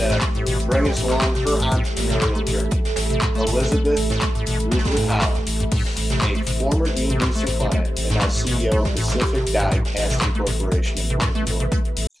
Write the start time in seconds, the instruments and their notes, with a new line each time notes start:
Already playing: sub bass A1, analog synth pad A3 G4 C5, ambient pad A4 E5 B5
0.10 acid bass A2, snare, closed hi-hat
0.21 acid bass A3, kick, snare, clap, closed hi-hat
0.35 acid bass A2, closed hi-hat
0.46 sub bass A1, acid bass B2, closed hi-hat, open hi-hat
0.60 closed hi-hat
0.71 acid bass A3, kick, closed hi-hat, open hi-hat
0.85 acid bass G3, kick, snare, closed hi-hat
0.97 sub bass A1, acid bass A2, closed hi-hat, open hi-hat
1.10 snare, clap, closed hi-hat
1.22 marimba G4, kick, snare, clap, closed hi-hat
1.35 acid bass C3, marimba G4, snare, closed hi-hat
1.47 sub bass A1, closed hi-hat, open hi-hat
1.60 acid bass A2, closed hi-hat
1.71 acid bass A2, analog synth pad A4, kick, closed hi-hat
1.85 snare, closed hi-hat
1.96 sub bass A1, snare, closed hi-hat, open hi-hat
2.10 acid bass C3, snare, closed hi-hat
2.21 acid bass A2, kick, snare, clap, closed hi-hat
2.35 acid bass A3, closed hi-hat
2.47 sub bass A1, acid bass B2, closed hi-hat, open hi-hat
2.60 closed hi-hat
2.71 kick, closed hi-hat
2.85 snare, closed hi-hat
2.96 sub bass A1, snare, closed hi-hat, open hi-hat
3.10 acid bass C3, closed hi-hat
3.22 acid bass A2, kick, clap, closed hi-hat
3.35 acid bass A3, closed hi-hat
3.47 sub bass A1, acid bass A2, closed hi-hat, open hi-hat
3.60 acid bass C3, snare, closed hi-hat
3.72 acid bass A3, kick, closed hi-hat
3.85 closed hi-hat
3.96 sub bass A1, closed hi-hat, open hi-hat
4.10 acid bass A2, snare, closed hi-hat
4.21 acid bass A3, kick, snare, clap, closed hi-hat
4.35 acid bass A2, closed hi-hat
4.46 sub bass A1, acid bass B2, closed hi-hat, open hi-hat
4.59 closed hi-hat
4.71 acid bass A3, kick, snare, closed hi-hat
4.79 snare, closed hi-hat
4.85 acid bass G3, kick, snare, closed hi-hat
4.91 snare, closed hi-hat
4.97 acid bass G2, sub bass A2, closed hi-hat, open hi-hat
5.10 acid bass A1, clap, closed hi-hat
5.22 kick, snare, clap, closed hi-hat, open hi-hat
5.35 acid bass B2, snare, closed hi-hat
5.47 sub bass A1, closed hi-hat, open hi-hat
5.60 acid bass G2, closed hi-hat
5.71 acid bass A2, analog synth pad C5, kick, closed hi-hat, crash
5.85 snare, closed hi-hat
5.96 sub bass A1, snare, closed hi-hat, open hi-hat
6.10 acid bass C3, snare, closed hi-hat
6.22 acid bass A2, kick, snare, clap, closed hi-hat
6.35 acid bass A3, closed hi-hat
6.47 sub bass A1, acid bass B2, closed hi-hat, open hi-hat
6.60 closed hi-hat
6.71 kick, closed hi-hat
6.85 snare, closed hi-hat
6.96 sub bass A1, closed hi-hat, open hi-hat
7.10 acid bass C3, closed hi-hat
7.22 acid bass A2, kick, snare, clap, closed hi-hat
7.35 acid bass A3, closed hi-hat
7.47 sub bass A1, acid bass A2, closed hi-hat, open hi-hat
7.60 acid bass C3, closed hi-hat
7.71 acid bass A3, kick, closed hi-hat
7.85 closed hi-hat
7.97 sub bass A1, closed hi-hat, open hi-hat
8.10 acid bass A2, snare, closed hi-hat
8.21 acid bass A3, kick, snare, clap, closed hi-hat
8.35 acid bass A2, closed hi-hat
8.46 sub bass A1, acid bass B2, closed hi-hat, open hi-hat
8.60 closed hi-hat
8.71 acid bass A3, kick, closed hi-hat, open hi-hat
8.85 acid bass G3, kick, snare, closed hi-hat
8.96 sub bass A1, acid bass A2, closed hi-hat, open hi-hat
9.10 acid bass C4, snare, clap, closed hi-hat
9.21 marimba G4, kick, snare, clap, closed hi-hat
9.35 acid bass C3, marimba G4, snare, closed hi-hat
9.47 sub bass A1, closed hi-hat, open hi-hat
9.60 acid bass A2, closed hi-hat
9.72 acid bass A2, analog synth pad B4, kick, closed hi-hat
9.85 snare, closed hi-hat
9.97 sub bass A1, snare, closed hi-hat, open hi-hat
10.10 acid bass C3, snare, closed hi-hat
10.21 acid bass A2, kick, snare, clap, closed hi-hat
10.35 acid bass A3, closed hi-hat
10.46 sub bass A1, acid bass B2, closed hi-hat, open hi-hat
10.60 closed hi-hat
10.72 kick, closed hi-hat
10.85 snare, closed hi-hat
10.97 sub bass A1, closed hi-hat, open hi-hat
11.10 acid bass C3, closed hi-hat
11.21 acid bass A2, kick, snare, clap, closed hi-hat
11.35 acid bass A3, closed hi-hat
11.47 sub bass A1, acid bass A2, closed hi-hat, open hi-hat
11.60 acid bass C3, closed hi-hat
11.72 acid bass A3, kick, closed hi-hat
11.85 closed hi-hat
11.97 sub bass A1, closed hi-hat, open hi-hat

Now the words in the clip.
of bring us along her entrepreneurial journey. Elizabeth Gubert Howe, a former Dean Houston client and now CEO of Pacific Die Casting Corporation in Portland, Oregon.